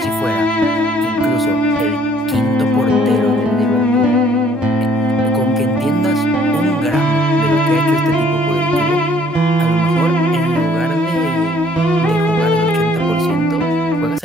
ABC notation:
X:1
M:4/4
L:1/16
Q:1/4=51
K:Ephr
V:1 name="Cello"
E4 D4 C4 B,4 | C4 D4 E4 F4 | F4 E4 F ^G A G F D E D |]
V:2 name="Nylon-string guitar"
A,,2 D2 E2 D2 A,,2 ^G,2 A,2 D2 | A,,2 C2 D2 C2 D,2 D2 E2 D2 | E,2 C2 D2 C2 E,2 B,2 C2 B,2 |]